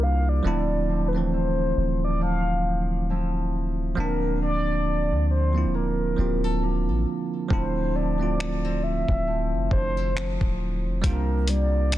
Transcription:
Already playing: C2 C3 G3 A#3 D4 E4 F4
0.03 F5
0.29 D5
0.43 D1 D3 F3 A3 C4 E4
0.47 E4
0.89 F3 C4
1.08 B4
1.13 F3 A3 C4 C5
1.17 E3
1.33 C4
1.77 D1
2.04 D5
2.21 F3 F5
3.10 F3 C4 E4
3.95 D1 D3 F3 A#3 C4 A#4
4.00 D4
4.42 A#3 F4 D5
4.86 F4
5.11 D2
5.31 C5
5.53 F3 A#3 C4
5.58 E4
5.65 D1
5.74 A#3 A#4
6.16 D1 F3 A#3 C4 G4
6.20 F4
6.44 A4
6.63 A#3 F4
6.88 A1
7.49 D1 D3 F3 A3 C4 E4 C5, kick
7.53 E4
7.95 F3 C4 E4 D5
8.18 F3 A3 C4
8.23 F4
8.39 A#3, finger snap
8.64 C4
8.83 E5
9.08 D1, kick
9.27 F3
9.53 F1
9.71 F1 D4 C5, kick
9.97 E4
10.15 F3 C4 E4, finger snap
10.41 D1, kick
10.85 E1
11.02 C2 C3 G3 A#3 D4 F4 A#4, kick, closed hi-hat
11.06 F4
11.48 G3 A#3 F4 D5, closed hi-hat
11.92 A#3, finger snap, closed hi-hat

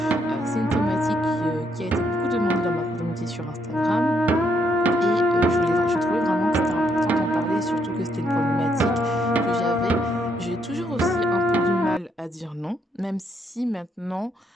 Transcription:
Already playing: A#2 D#4
0.11 frame drum
0.34 D#4
0.40 C#4
0.70 D#4, frame drum
1.89 A#2 F4, frame drum
2.50 frame drum
3.69 D#4
4.28 F4, frame drum
4.86 frame drum
5.42 frame drum
5.95 D#4
6.55 frame drum
7.10 frame drum
8.21 C#4
8.80 A#3, frame drum
8.89 A#3 B3
9.36 frame drum
9.90 frame drum
10.99 F4, frame drum
11.08 F#4
11.14 F4
11.54 frame drum
11.82 D#4

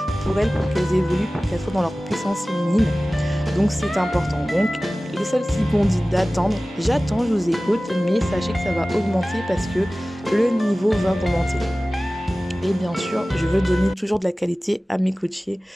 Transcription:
Already playing: D4 D5
0.07 G1 G2 D3 G3 B3 D4, kick, open hi-hat
0.12 G4
0.42 D2 C5, kick, open hi-hat
0.60 snare
0.74 G3 B3 D4 B4, snare, open hi-hat
1.08 D3 G3 B3 D4 G4 B4, open hi-hat
1.12 G2
1.42 G1 G3 B3 D4 B4, kick, open hi-hat
1.76 G3 B3 D4 B4, open hi-hat
2.09 G3 D4, snare, open hi-hat
2.13 B4
2.45 C5, open hi-hat
2.78 D2 D3 F3 A3 C4 D4 A4 C5, kick, open hi-hat
2.82 F4
3.12 D2 D5, kick, open hi-hat
3.31 snare
3.45 F3 C4 D4 A4, snare, open hi-hat
3.78 A3 C4 D4 F4 A4, open hi-hat
3.83 D3 F5
4.13 D2 F3 C4 D4 A4, kick, open hi-hat
4.46 C4 D4 A4 E5, open hi-hat
4.80 F3 C4 D4 A4 D5, snare, open hi-hat
5.16 C5, open hi-hat
5.48 D2 D3 F3 A3 C4 D4 F4 A4, kick, open hi-hat
5.83 A1, kick, open hi-hat
6.16 F3 C4 D4 A4, snare, open hi-hat
6.50 D3 A3 C4 D4 F4 A4, open hi-hat
6.85 D2 F3 C4 D4, kick, open hi-hat
6.89 A4
7.19 C4 D4 A4, open hi-hat
7.52 F3 C4 B4, snare, open hi-hat
7.57 D4 A4
7.87 C5, open hi-hat
8.19 F2 C3 F3 A3 C4 F4 G4 C5, kick, open hi-hat
8.55 F2 F5, kick, open hi-hat
8.88 A3 C4 F4 G4 A4, snare, open hi-hat
9.21 F2 C3 F3 A3 C4 F4 G4 A5, open hi-hat
9.26 C4
9.56 F2 A3 C4 F4 G4, kick, open hi-hat
9.91 A3 C4 F4 G4, open hi-hat
10.24 A3 C4 F4 G4 A4 C5, snare, open hi-hat
10.59 D5, open hi-hat
10.90 F2 C3 F3 A3 C4 F4 G4 D5, kick, open hi-hat
10.94 C4 F4
11.26 C2 F5, kick, open hi-hat
11.44 snare
11.57 A3 C4 F4 G4, snare, open hi-hat
11.92 F2 C3 F3 A3 C4 F4 G4 A5, open hi-hat
11.97 C4
12.28 F2 A3 C4 F4 G4, kick, open hi-hat
12.32 G4
12.62 A3 C4 F4 G4, snare, open hi-hat
12.95 A3 C4 F4 G4 A4, snare, open hi-hat
12.99 F4 G4
13.28 C2 C3 G3 C4 D4 G4 B4, kick, open hi-hat
13.32 C3 G3 G4
13.65 B4, open hi-hat

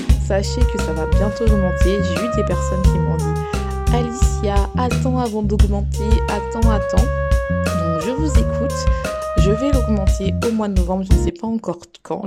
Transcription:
Already playing: A#3 C4 D#4 F#4 G#4
0.09 C#2, kick, closed hi-hat
0.44 A#4, closed hi-hat
0.61 kick, closed hi-hat
0.79 C2, cross-stick, closed hi-hat
0.96 closed hi-hat
1.12 A#1 C#5, kick, open hi-hat
1.31 cross-stick
1.47 C#2 C#5, kick, closed hi-hat
1.81 kick, closed hi-hat
1.99 F2
2.16 D#5, cross-stick, closed hi-hat
2.34 C#2
2.49 C#2 C5, open hi-hat
2.84 D#2 A#4, kick, closed hi-hat
3.19 G#4, closed hi-hat
3.36 closed hi-hat
3.53 C2 G4, cross-stick, closed hi-hat
3.71 closed hi-hat
3.87 D#2, kick, closed hi-hat
4.22 C#2, kick, closed hi-hat
4.56 kick, closed hi-hat
4.75 F2
4.91 D#2, cross-stick, closed hi-hat
5.25 closed hi-hat
5.44 C#2
5.59 C#2, kick, closed hi-hat
5.94 A#4, closed hi-hat
6.11 kick, closed hi-hat
6.28 C2, cross-stick, closed hi-hat
6.62 A#1 C#5, kick, closed hi-hat
6.81 cross-stick
6.97 C#2 C#5, kick, closed hi-hat
7.31 kick, closed hi-hat
7.50 F2
7.66 D#5, cross-stick, closed hi-hat
8.01 A#4, muted fingered electric bass stroke, closed hi-hat
8.18 C#2
8.29 C5
8.34 D#2 C#5, kick, closed hi-hat
8.70 C5, closed hi-hat
8.87 kick
9.04 C2 D#5, cross-stick, closed hi-hat
9.22 closed hi-hat
9.38 D#2, kick, closed hi-hat
9.57 cross-stick
9.73 C#2, kick, closed hi-hat
10.07 kick, closed hi-hat
10.25 F2
10.42 cross-stick, closed hi-hat
10.76 kick, closed hi-hat
11.10 C#2 G#3 A#3 D#4 F4 A#4 A#5, kick, closed hi-hat

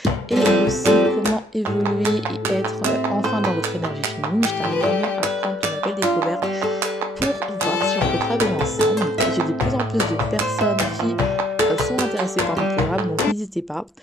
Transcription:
0.05 muted nylon-string guitar stroke, cajon bass
0.27 cajon slap
0.31 G3 C4 G4 A4
0.36 G3 C4 G4 A4
0.40 G3 C4 G4 A4
0.45 F3 G3 C4 G4 A4, cajon slap, clap
0.65 C4 G4 A4, cajon bass
0.84 F3 G3 C4 G4 A4, clap
1.05 C4 G4 A4, cajon slap
1.24 muted nylon-string guitar stroke, cajon slap, clap
1.66 A2
2.05 A4, clap
2.45 G4, clap
2.84 C4 E5, clap
3.05 clap
3.24 A2 C5
3.44 B4
3.64 A4, clap
3.85 E4 G4
4.04 G4, clap
4.42 E3 G4, clap
4.62 F3
4.72 B4
4.81 G3 D4 G4
4.86 A4
5.23 B4, clap
5.43 clap
5.63 D5, clap
6.02 D4 F4, clap
6.42 G3 G4
6.63 A4
6.82 B4, clap
7.02 clap
7.22 D5, clap
7.61 F3 A4, clap
7.82 G3
8.01 A2 C4 E4 G4 A4, cajon bass
8.40 B4, cajon slap, clap
8.59 A4, cajon bass
8.79 A4, clap
8.97 C5
9.01 clap
9.18 C4 E5, cajon slap, clap
9.61 A2, cajon bass
10.00 D5, cajon slap, clap
10.20 E5, cajon bass
10.39 C5, clap
10.61 E5
10.79 E3 G5, cajon slap, clap
10.99 F3
11.18 G3, cajon bass
11.59 A4, cajon slap, clap
11.78 B4, cajon bass
11.98 G4, clap
12.17 A4, clap
12.39 F3 F4, cajon slap, clap
12.57 G3 G4, clap
12.77 A2 A4, cajon bass
12.99 cajon slap
13.19 C4 D4, cajon slap, clap

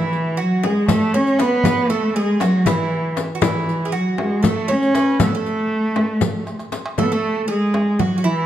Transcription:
Already playing: E3 E4
0.13 riq
0.25 darbuka ka
0.37 F#3 F#4
0.63 G#3 G#4, frame drum
0.88 A3 A4, riq, darbuka dum, frame drum
1.14 C#4 C#5, darbuka ka
1.27 riq, darbuka ka
1.39 B3 B4, riq, darbuka tek, frame drum
1.64 B4, riq, darbuka dum, frame drum
1.90 A3 A4, riq
2.03 darbuka ka
2.14 G#3 G#4
2.40 F#3 F#4, riq, darbuka tek, frame drum
2.66 E3 E4, riq, darbuka dum, frame drum
2.91 darbuka ka
3.04 darbuka ka
3.17 riq, darbuka tek, frame drum
3.35 F#4
3.42 E3 E4, riq, darbuka dum, frame drum
3.69 riq
3.81 darbuka ka
3.85 G#4
3.92 F#3 F#4
4.18 G#3, darbuka tek, frame drum
4.43 A3 A4, riq, darbuka dum, frame drum
4.68 C#4 C#5, darbuka ka
4.82 riq, darbuka ka
4.95 B4, riq, darbuka tek, frame drum
5.20 A3 A4, riq, frame drum, darbuka dum
5.27 B3
5.35 A3 A4
5.46 riq
5.96 darbuka tek, frame drum
6.21 riq, frame drum, darbuka dum
6.47 riq, darbuka tek
6.59 riq, darbuka ka
6.72 riq, darbuka tek, frame drum
6.86 darbuka ka
6.98 A3 A4, frame drum, darbuka dum
7.03 B3
7.12 A3 A4
7.24 darbuka ka
7.36 darbuka ka
7.48 G#3 G#4
7.74 darbuka tek, frame drum
7.99 F#3 F#4, frame drum, darbuka dum
8.18 F#4
8.24 E3 E4, darbuka ka

